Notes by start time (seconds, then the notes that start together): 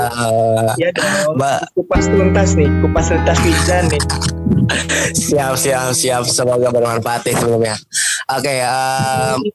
1.94 F2 G3 D#4 G4
2.65 D#4
2.97 E2
3.02 E3
3.07 G#3
3.13 D4
3.18 G#4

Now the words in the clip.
eh, Ya dong, Mbak. kupas tuntas nih, kupas tuntas Wijidan nih. siap siap siap semoga bermanfaat nih sebelumnya. Oke, eh,